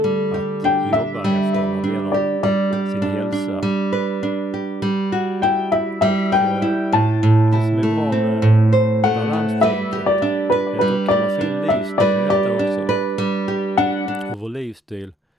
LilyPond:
<<
  \new Staff \with { instrumentName = "Upright piano" } { \time 4/4 \key g \major \tempo 4 = 100 r4 g''8 e''2 d''8 | d''2 r2 | r4 g''8 e''8 e''8 g''4 a''8~ | a''2. fis''4 |
e''8. d''8. b'8 b'8 d''4 e''8 | d''8 d''4. r4 fis''4 | }
  \new Staff \with { instrumentName = "Nylon-string guitar" } { \time 4/4 \key g \major g8 g'8 d'8 d'8 g8 b'8 d'8 g'8 | g8 g'8 d'8 d'8 g8 b'8 d'8 g'8 | g8 fis'8 e'8 e'8 g8 b'8 e'8 a,8 | a,8 e'8 a8 c'8 a,8 c''8 a8 e'8 |
<g b'>8 g'8 d'8 b'8 g8 g'8 d'8 d'8 | <g b'>8 g'8 d'8 b'8 g8 g'8 d'8 d'8 | }
>>